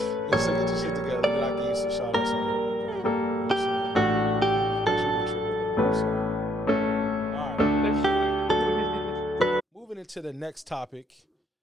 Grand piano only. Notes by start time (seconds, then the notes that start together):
Already playing: A1 A2 A3 C#4 A4 B4
0.32 A#1 A#2 G3 A#3 A4
1.23 G3 A#3 A4
2.13 G3 A#3 A#4
3.04 G3 A#3 A4
3.95 A1 A2 A3 D4 A4
4.86 F#3 D4 A4
5.77 A1 A2 A3 B3 B4
5.84 C#4
6.67 A3 C#4 A4
7.58 D2 D3 A3 D4 A4
8.49 F#3 D4 A4
9.40 F#3 D4 A4